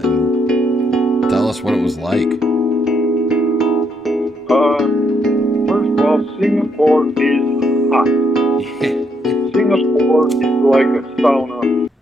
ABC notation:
X:1
M:4/4
L:1/16
Q:1/4=101
K:Alyd
V:1 name="Tine electric piano"
[B,CFA]3 [B,CFA]3 [B,CFA]2 [B,CFA] z2 [B,CFA] z2 [B,DEG] z | [B,DEG]3 [B,DEG]3 [B,DEG]2 [B,DEG] z2 [B,DEG] z2 [B,DEG] z | [A,B,CDG]3 [A,B,CDG]3 [A,B,CDG]2 [A,B,CDG] z2 [A,B,CDG] z2 [B,CEG] z | [B,CEG]3 [B,CEG]3 [B,CEG]2 [B,CEG] z2 [B,CEG] z2 [B,CFA] z |
[B,CFA]3 [B,CFA]3 [B,CFA]2 [B,CFA] z2 [B,CFA] z2 [B,DEG] z |]